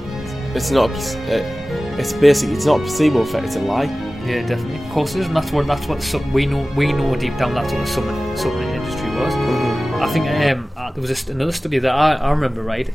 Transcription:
0.03 double bass section C2, cello section C3, harp C3, viola section G#3, clarinet G#4, violin section C5 D#5 G#5
0.24 harp F#3, violin section C5 D#5 F#5
0.45 viola section C4, harp D#4, violin section C5 D#5 G#5
0.64 harp G#4, clarinet A#4, violin section C5 D#5 F#5
0.85 harp C3, clarinet G#4, violin section C5 D#5 G#5
1.05 harp F#3, clarinet C5, violin section C5 D#5 F#5
1.27 viola section G#3, harp D#4, violin section C5 D#5 G#5
1.47 harp G#4, violin section C5 D#5 F#5
1.69 double bass section C#2, cello section C#3, harp C#3, viola section F3, violin section G#4 F5 G#5, clarinet A#4
1.90 harp F3, clarinet G#4, violin section C#5 F5 G#5
2.10 viola section G#3, harp F4, violin section G#4 F5 G#5
2.31 harp G#4, violin section C#5 F5 G#5
2.52 double bass section F#1, harp F#2, cello section F#2, viola section A#3, violin section F#4 D#5 A#5, clarinet F#4
2.72 harp F#3, violin section A#4 F#5
2.93 viola section C#4, harp D#4, violin section F#4 D#5 A#5
3.14 violin section A#4 F#5, harp A#4
3.35 double bass section G#1, cello section G#2, harp G#2, viola section C4, clarinet C4, violin section G#4 D#5 G#5
3.57 harp F#3, violin section A4 C5 F#5
3.78 harp D#4, violin section G#4 D#5 G#5
3.99 clarinet D#4, violin section A4 C5 F#5, harp A4
4.20 double bass section A#1, cello section A#2, harp A#2, clarinet F4, violin section F4 C#5 A#5
4.41 harp C#4 F4, violin section A#4 F5
4.63 double bass section G#1, cello section G#2, harp G#2, viola section G#3, clarinet C4, violin section C5 F#5 C6
4.86 harp D#4 G#4, violin section D#5 G#5
5.07 double bass section C#2, cello section C#3, harp C#3, viola section F3, clarinet C4, violin section G#4 F5 C#6
5.30 harp F3, violin section C#5 G#5
5.51 viola section F3, clarinet C#4, harp F4, violin section G#4 F5 C#6
5.74 harp G#4, violin section C#5 G#5
5.97 harp C#4, violin section G#4 F5 C#6
6.18 harp F3, viola section G#3, violin section C#5 G#5
6.40 viola section A#3, harp F4, violin section G#4 F5 C#6
6.61 viola section G#3, clarinet G#4, harp G#4, violin section C5 C#5 G#5, trumpet section C5
6.82 double bass section C#2, cello section C#3, harp C#3, viola section F3 G#4, bassoon F3, french horn section G#3 F4, clarinet F#4, violin section A#4 G#5, trumpet section A#4, oboe G#5, flute C#6
6.93 harp C#4
7.03 harp G#3
7.13 harp F4
7.21 viola section F3 G#4, french horn section G#3 F4, clarinet F4, violin section G#4 G#5, trumpet section G#4, harp G#4
7.32 harp F4
7.42 harp F5
7.51 harp G#5
7.60 bassoon F3, viola section F3 G#4, french horn section G#3 F4, clarinet G#4, trumpet section C#5, violin section C#5 G#5, harp F5, oboe G#5, flute C#6
7.71 harp G#5
7.80 harp F5
7.90 harp G#4
8.00 harp F4, clarinet G#4, trumpet section C5, violin section C5
8.09 harp G#3
8.19 harp C#4
8.28 harp G#3
8.37 double bass section D#2, harp D#3, cello section D#3, bassoon F#3, viola section F#3 G#4, french horn section C4 F#4, clarinet F#4, violin section A#4 C6, trumpet section A#4, oboe G#5, flute C6
8.48 harp D#4
8.58 harp G#3
8.68 harp F#4
8.76 double bass section C2, cello section C3, viola section F#3 G#4, french horn section C4 F#4, clarinet D#4, trumpet section G#4, violin section G#4 C6, harp C5
8.88 harp G#4
8.98 harp F#5
9.07 harp C6
9.15 double bass section C#2, cello section C#3, harp C#3, viola section F3 G#4, bassoon F3, french horn section C#4 F4, oboe G#5, violin section C#6, flute C#6
9.26 harp C#4
9.35 harp G#3
9.46 harp F4
9.54 double bass section A#1, cello section A#2, harp C#5
9.65 harp G#4
9.74 clarinet D#4, trumpet section F#4, violin section F#4, harp F5
9.84 harp C#6
9.92 double bass section G#1, cello section G#2, harp G#2, viola section D#3 G#4, bassoon D#3, french horn section C4 G#4, clarinet C#4, trumpet section F4, violin section F4 C6, oboe G#5, flute C6
10.04 harp D#3
10.13 harp G#3
10.23 harp D#4
10.31 viola section D#3 G#4, french horn section C4 G#4, clarinet C4, violin section D#4 C6, trumpet section D#4, harp C5
10.41 harp G#4

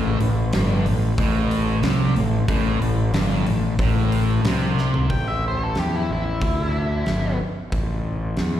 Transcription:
Already playing: fingered electric bass A1, distorted electric guitar A2
0.20 fingered electric bass A1, distorted electric guitar A2, open hi-hat
0.53 fingered electric bass G1, distorted electric guitar G2, snare, open hi-hat
0.86 fingered electric bass A1, distorted electric guitar A2, open hi-hat
1.18 fingered electric bass A1, distorted electric guitar A2, kick, open hi-hat
1.51 open hi-hat
1.82 fingered electric bass C2, distorted electric guitar C3, snare, open hi-hat
2.16 fingered electric bass A1, distorted electric guitar A2, open hi-hat
2.48 fingered electric bass A1, distorted electric guitar A2, kick, open hi-hat
2.81 fingered electric bass A1, distorted electric guitar A2, open hi-hat
3.13 fingered electric bass G1, distorted electric guitar G2, snare, open hi-hat
3.47 fingered electric bass A1, distorted electric guitar A2, open hi-hat
3.79 fingered electric bass A1, distorted electric guitar A2, kick, open hi-hat
4.12 open hi-hat
4.44 fingered electric bass C2, distorted electric guitar C3, snare, open hi-hat
4.78 snare
4.94 floor tom
5.10 fingered electric bass A1, lead electric guitar G5, kick, open hi-hat
5.28 lead electric guitar E5
5.48 lead electric guitar C5
5.63 lead electric guitar A4
5.75 fingered electric bass E2, lead electric guitar G4, snare, open hi-hat
5.96 lead electric guitar E4
6.09 fingered electric bass A1, lead electric guitar E4
6.42 fingered electric bass D2, kick, open hi-hat
7.06 fingered electric bass G1, snare, open hi-hat
7.41 muted fingered electric bass stroke
7.72 fingered electric bass A1, kick, open hi-hat
8.37 fingered electric bass E2, snare, open hi-hat

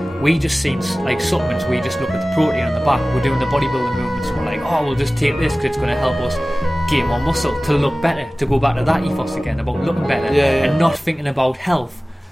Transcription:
Already playing: tonewheel organ D#3 F#3 C#4 F4
0.37 fretless electric bass C#2
0.66 fretless electric bass F#2, tonewheel organ E3 A#3 C#4 F#4
0.88 soprano saxophone A#4
0.97 soprano saxophone G#4
1.10 muted fretless electric bass stroke
1.23 fretless electric bass E2
1.38 tonewheel organ E3 A#3 C#4 F#4, soprano saxophone D#5
1.52 fretless electric bass F#2
1.66 fretless electric bass F#2
1.82 soprano saxophone C#5
1.95 muted fretless electric bass stroke
2.08 fretless electric bass F#2, soprano saxophone E5
2.37 tonewheel organ E3 A#3 C#4 F#4
2.52 fretless electric bass E2
2.67 soprano saxophone D#5
2.80 tonewheel organ E3 A#3 C#4 D#4
2.93 fretless electric bass B1, tonewheel organ D#3 B3 C#4 B4, soprano saxophone C#5
3.23 soprano saxophone B4
3.79 muted fretless electric bass stroke
3.93 fretless electric bass F#2
4.22 tonewheel organ D#3 B3 C#4 A#4
4.35 fretless electric bass D#2, tonewheel organ D#3 B3 C#4 C#5
4.65 tonewheel organ A#5
4.91 fretless electric bass A#1, tonewheel organ F#5
5.21 tonewheel organ D#3 B3 C#4 A#4 D#5
5.34 fretless electric bass B1
5.48 fretless electric bass E2, soprano saxophone G#4
5.62 muted fretless electric bass stroke
5.76 fretless electric bass C#2
5.92 tonewheel organ E3 B3 C#4 G#4, soprano saxophone D#5
6.05 fretless electric bass E2
6.19 fretless electric bass E2
6.35 soprano saxophone C#5
6.48 muted fretless electric bass stroke
6.62 fretless electric bass E2, soprano saxophone B4
6.90 tonewheel organ E3 B3 C#4 G#4
7.04 fretless electric bass C#2
7.33 tonewheel organ E3 B3 C#4 F#4
7.61 tonewheel organ E3 B3 C#4 G#4
7.75 fretless electric bass D#2, soprano saxophone A#4
8.33 muted fretless electric bass stroke
8.47 fretless electric bass A#1
8.74 tonewheel organ D#3 F#3 C#4 F4
8.89 fretless electric bass F#2, tonewheel organ D#3 F#3 C#4 D#4
9.45 fretless electric bass C#2
9.74 fretless electric bass F#2, tonewheel organ E3 A#3 C#4 F#4
10.03 soprano saxophone G#4
10.17 muted fretless electric bass stroke
10.31 fretless electric bass E2
10.44 tonewheel organ E3 A#3 C#4 D#4, soprano saxophone D#5
10.59 fretless electric bass F#2
10.73 fretless electric bass F#2
10.87 soprano saxophone D5

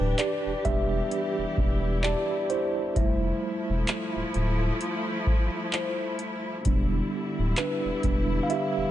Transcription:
Already playing: string section E3 D4 G4, tine electric piano D4 B4, celesta G5
0.00 sub bass D1
0.18 tine electric piano G4 D5, clap, closed hi-hat
0.46 sub bass E1
0.65 sub bass E1, tine electric piano G3 B3 D4 G4 E5, kick, closed hi-hat
1.10 string section E4, closed hi-hat
1.38 sub bass E1
1.57 sub bass E1, kick
2.03 tine electric piano G4 D5, celesta A5, clap, closed hi-hat
2.50 tine electric piano E4 C5, closed hi-hat
2.95 sub bass F1, string section F3 A3 E4, tine electric piano G3 A3 E4, celesta E5, kick, closed hi-hat
3.70 sub bass E1
3.88 clap, closed hi-hat
4.16 sub bass D1
4.34 sub bass D1, closed hi-hat
4.81 closed hi-hat
5.27 kick
5.73 celesta C5, clap, closed hi-hat
6.19 closed hi-hat
6.65 sub bass E1, string section D3 G3 E4, tine electric piano G3 B3 D4, kick, closed hi-hat
7.39 sub bass D1
7.57 tine electric piano D4 B4, clap, closed hi-hat
7.85 sub bass E1
8.03 sub bass E1, tine electric piano G3 B3 D4, kick, closed hi-hat
8.43 tine electric piano F5
8.50 tine electric piano G4 E5, closed hi-hat
8.77 sub bass E1

